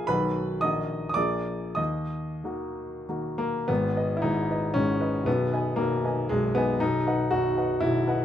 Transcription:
Already playing: A#1 F3 A#3 G#4 D5 F5 G#5 D6 F6
0.07 B1 D#3 F#3 F#4 B4 B5
0.61 A#1 D#3 A#3 F#4 D#5 D#6
1.09 D#6
1.14 A#1 F3 A#3 G#4 D5 D6
1.75 D#2 D#5 D#6
2.44 D#3 A#3 F#4
3.09 D#3 A#3 F#4
3.38 A#3
3.68 G#1 G#2 B3
3.97 B4 D#5
4.17 E4
4.22 G#1 G#2 D#4
4.51 B4 D#5
4.74 G#1 G#2 C#4
5.00 B4 D#5
5.24 B0 B1 B3
5.53 B4 D#5 G#5
5.76 B0 B1 A#3
6.05 B4 D#5 G#5
6.29 B0 B1 G#3
6.55 B3 B4 D#5 G#5
6.80 B0 B1 D#4
7.07 B4 D#5 F#5
7.31 B0 B1 F#4
7.57 B4 D#5 F#5
7.80 B0 B1 E4
8.07 B4 D#5 F#5

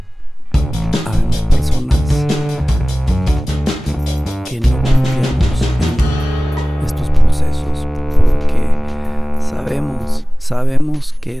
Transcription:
0.54 D2, kick, closed hi-hat
0.73 A1, closed hi-hat
0.93 snare, closed hi-hat
1.13 A1, closed hi-hat
1.22 A1
1.32 closed hi-hat
1.51 D2, closed hi-hat
1.71 closed hi-hat
1.91 D2, kick, closed hi-hat
2.10 D3, kick, closed hi-hat
2.29 snare, closed hi-hat
2.49 closed hi-hat
2.60 D2
2.68 A1, kick, closed hi-hat
2.80 C2
2.88 closed hi-hat
3.07 F#2, kick, closed hi-hat
3.26 D2, kick, closed hi-hat
3.47 D2, snare, closed hi-hat
3.66 snare, closed hi-hat
3.86 D2, closed hi-hat
3.96 D2
4.06 closed hi-hat
4.25 G2, closed hi-hat
4.45 closed hi-hat
4.64 C2, kick, closed hi-hat
4.83 C3, snare
5.04 snare
5.23 snare
5.31 C2
5.41 G2, kick, snare
5.51 B1
5.61 snare
5.79 E2, snare
5.99 D2, kick, crash
6.57 cross-stick

